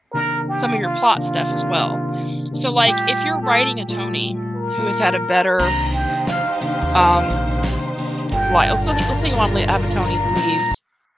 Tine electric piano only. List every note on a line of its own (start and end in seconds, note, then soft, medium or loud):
0.13 0.94 C3 medium
0.13 0.94 D#3 medium
0.13 0.95 A#3 medium
0.13 0.95 D4 loud
1.15 1.47 C3 medium
1.15 1.48 D#3 medium
1.15 1.48 A#3 medium
1.15 1.49 D4 loud
1.49 2.45 C3 medium
1.49 2.46 D#3 medium
1.49 2.46 A#3 medium
1.49 2.47 D4 medium
2.51 2.84 C3 medium
2.51 2.84 D#3 medium
2.51 2.85 A#3 medium
2.51 2.85 D4 medium
2.86 3.82 A#2 medium
2.86 3.82 G3 medium
2.86 3.83 A3 medium
2.86 3.83 F4 loud
3.88 4.69 A#2 medium
3.88 4.69 G3 medium
3.88 4.70 A3 medium
3.88 4.70 F4 medium
4.77 5.22 A#2 medium
4.77 5.22 G3 medium
4.77 5.22 A#3 medium
4.77 5.23 F4 loud
5.58 6.39 C3 medium
5.58 6.40 D#3 medium
5.58 6.40 A#3 medium
5.58 6.41 D4 loud
6.61 6.93 C3 medium
6.61 6.93 D#3 medium
6.61 6.94 A#3 medium
6.61 6.94 D4 loud
6.94 7.91 C3 loud
6.94 7.91 D#3 medium
6.94 7.92 A#3 medium
6.94 7.92 D4 loud
7.97 8.29 C3 medium
7.97 8.30 D#3 medium
7.97 8.30 A#3 medium
7.97 8.31 D4 medium
8.31 9.27 A#2 loud
8.31 9.28 G3 medium
8.31 9.29 F4 loud
8.31 9.28 A4 medium
9.33 10.14 A#2 medium
9.33 10.15 G3 medium
9.33 10.15 F4 loud
9.33 10.15 A4 medium
10.22 10.67 A#2 loud
10.22 10.67 G3 medium
10.22 10.68 A#3 medium
10.22 10.68 F4 loud